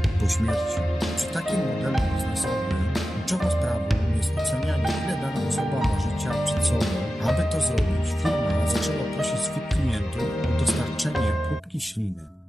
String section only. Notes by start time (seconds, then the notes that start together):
Already playing: F4
0.02 D#3 G#3 C4 C5
3.88 D3 G3 A#3 G4 A#4
5.83 C5
7.77 D#3 A#4
9.71 C5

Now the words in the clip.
po śmierci. Przy takim modelu biznesowym kluczową sprawą jest ocenianie, ile dana osoba ma życia przed sobą. Aby to zrobić, firma zaczęła prosić swych klientów o dostarczenie próbki śliny.